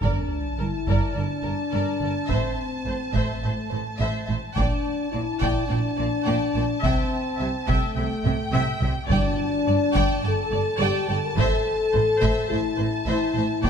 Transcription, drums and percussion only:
0.02 taiko medium
0.87 taiko medium
2.29 taiko medium
3.15 taiko medium
4.56 taiko medium
5.42 taiko medium
6.83 taiko medium
7.69 taiko medium
8.25 taiko mid medium
8.54 taiko mid medium
8.82 taiko low medium
9.10 taiko medium
9.96 taiko medium
11.37 taiko medium
12.22 taiko medium
13.64 taiko medium

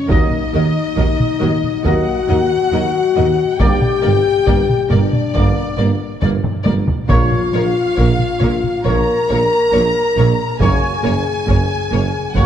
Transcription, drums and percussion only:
0.09 taiko medium
0.31 taiko mid soft
0.97 taiko medium
1.20 taiko mid soft
1.42 taiko mid medium
1.64 taiko mid soft
1.85 taiko medium
3.60 taiko medium
3.81 taiko mid soft
4.47 taiko medium
4.69 taiko mid soft
4.91 taiko mid medium
5.13 taiko mid soft
5.35 taiko medium
6.22 taiko low-mid medium
6.44 taiko low-mid medium
6.66 taiko high medium
6.87 taiko low medium
7.09 taiko medium
7.32 taiko mid soft
7.97 taiko medium
8.20 taiko mid soft
8.41 taiko mid medium
8.64 taiko mid soft
8.86 taiko medium
10.60 taiko medium
11.48 taiko medium
12.35 taiko medium

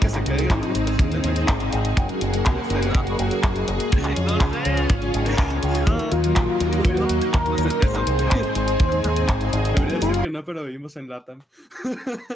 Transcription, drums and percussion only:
0.02 kick loud
0.02 closed hi-hat medium
0.14 clap soft
0.14 closed hi-hat soft
0.26 closed hi-hat medium
0.38 closed hi-hat soft
0.50 kick loud
0.50 clap loud
0.50 closed hi-hat medium
0.63 closed hi-hat soft
0.75 closed hi-hat medium
0.87 closed hi-hat medium
0.99 kick loud
0.99 closed hi-hat medium
1.12 closed hi-hat soft
1.24 closed hi-hat medium
1.36 closed hi-hat soft
1.48 kick loud
1.48 clap loud
1.48 closed hi-hat medium
1.60 closed hi-hat soft
1.73 closed hi-hat medium
1.85 closed hi-hat medium
1.97 kick loud
1.97 closed hi-hat medium
2.09 closed hi-hat soft
2.21 closed hi-hat medium
2.33 closed hi-hat medium
2.46 kick loud
2.46 clap loud
2.46 closed hi-hat medium
2.70 closed hi-hat medium
2.82 closed hi-hat soft
2.95 kick loud
2.95 closed hi-hat medium
3.07 closed hi-hat soft
3.19 closed hi-hat medium
3.31 closed hi-hat soft
3.43 kick loud
3.43 clap loud
3.43 closed hi-hat medium
3.56 closed hi-hat soft
3.68 closed hi-hat medium
3.80 closed hi-hat soft
3.92 kick loud
3.92 closed hi-hat medium
4.04 clap soft
4.04 closed hi-hat soft
4.16 closed hi-hat medium
4.29 closed hi-hat soft
4.40 kick loud
4.40 clap loud
4.40 closed hi-hat medium
4.53 closed hi-hat soft
4.65 closed hi-hat medium
4.77 closed hi-hat soft
4.90 kick loud
4.90 closed hi-hat medium
5.02 closed hi-hat soft
5.14 closed hi-hat medium
5.26 closed hi-hat soft
5.38 kick loud
5.38 clap loud
5.38 closed hi-hat medium
5.50 closed hi-hat soft
5.63 closed hi-hat medium
5.75 closed hi-hat soft
5.87 kick loud
5.87 closed hi-hat medium
5.99 closed hi-hat soft
6.12 closed hi-hat medium
6.24 closed hi-hat soft
6.36 kick loud
6.36 clap loud
6.36 closed hi-hat medium
6.60 closed hi-hat medium
6.73 closed hi-hat soft
6.85 kick loud
6.85 closed hi-hat medium
6.97 closed hi-hat soft
7.09 closed hi-hat medium
7.21 closed hi-hat soft
7.34 kick loud
7.34 clap loud
7.34 closed hi-hat medium
7.46 closed hi-hat soft
7.58 closed hi-hat medium
7.70 closed hi-hat soft
7.82 kick loud
7.82 closed hi-hat medium
7.95 clap soft
7.95 closed hi-hat soft
8.07 closed hi-hat medium
8.19 closed hi-hat soft
8.31 kick loud
8.31 clap loud
8.31 closed hi-hat medium
8.43 closed hi-hat soft
8.55 closed hi-hat medium
8.68 closed hi-hat soft
8.80 kick loud
8.80 closed hi-hat medium
8.92 closed hi-hat soft
9.04 closed hi-hat medium
9.16 closed hi-hat soft
9.29 kick loud
9.29 clap loud
9.29 closed hi-hat medium
9.41 closed hi-hat soft
9.53 closed hi-hat medium
9.65 closed hi-hat medium
9.77 kick loud
9.77 closed hi-hat medium
9.90 closed hi-hat soft
10.02 closed hi-hat medium
10.14 closed hi-hat medium

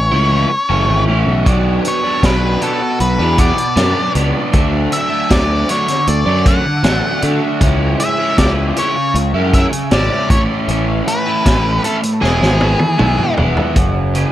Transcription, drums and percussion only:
1.46 kick loud
1.46 closed hi-hat medium
1.85 closed hi-hat medium
2.23 kick medium
2.23 snare loud
2.23 closed hi-hat medium
2.62 closed hi-hat medium
3.00 closed hi-hat medium
3.38 kick medium
3.38 closed hi-hat medium
3.58 closed hi-hat medium
3.77 snare medium
3.77 closed hi-hat medium
4.15 closed hi-hat medium
4.53 kick loud
4.53 closed hi-hat medium
4.92 closed hi-hat medium
5.30 kick medium
5.30 snare loud
5.30 closed hi-hat medium
5.69 closed hi-hat medium
5.88 snare soft
5.88 closed hi-hat medium
6.07 closed hi-hat medium
6.46 kick medium
6.46 closed hi-hat medium
6.84 snare loud
6.84 closed hi-hat medium
7.22 closed hi-hat medium
7.61 kick medium
7.61 closed hi-hat medium
8.00 closed hi-hat medium
8.38 kick medium
8.38 snare loud
8.38 closed hi-hat medium
8.77 closed hi-hat medium
9.15 closed hi-hat medium
9.53 kick medium
9.53 closed hi-hat medium
9.73 closed hi-hat medium
9.91 snare loud
9.91 closed hi-hat medium
10.30 kick medium
10.30 closed hi-hat medium
10.69 closed hi-hat medium
11.08 closed hi-hat medium
11.46 kick medium
11.46 snare medium
11.46 closed hi-hat medium
11.84 closed hi-hat medium
12.03 closed hi-hat medium
12.24 snare soft
12.43 snare medium
12.61 high tom medium
12.79 high tom medium
12.99 mid tom medium
13.18 mid tom medium
13.37 floor tom medium
13.57 floor tom medium
13.76 kick medium
13.76 closed hi-hat medium
14.15 closed hi-hat medium

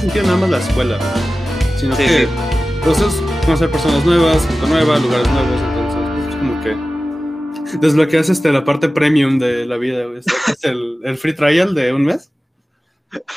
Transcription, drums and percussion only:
0.09 closed hi-hat medium
0.24 snare loud
0.24 closed hi-hat medium
0.54 closed hi-hat medium
0.70 kick loud
0.70 closed hi-hat medium
1.01 closed hi-hat medium
1.15 snare medium
1.15 closed hi-hat medium
1.46 closed hi-hat medium
1.61 kick loud
1.61 closed hi-hat medium
1.92 closed hi-hat medium
2.06 snare loud
2.06 closed hi-hat medium
2.37 closed hi-hat medium
2.52 kick medium
2.52 closed hi-hat medium
2.82 closed hi-hat soft
2.97 kick medium
2.97 snare medium
2.97 closed hi-hat medium
3.27 closed hi-hat medium
3.43 kick loud
3.43 closed hi-hat medium
3.73 closed hi-hat medium
3.88 snare loud
3.88 closed hi-hat medium
4.19 closed hi-hat medium
4.34 kick loud
4.34 snare medium
4.49 snare medium
4.64 snare medium
4.80 snare medium
4.95 snare medium
5.10 snare medium
5.25 kick loud
5.25 floor tom medium
5.25 crash medium

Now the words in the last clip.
sentido nada más la escuela, sino Sí, que sí. Pues es conocer personas nuevas, gente nueva, lugares nuevos, entonces pues es como que desbloqueas este, la parte premium de la vida, güey. Es el, el free trial de un mes,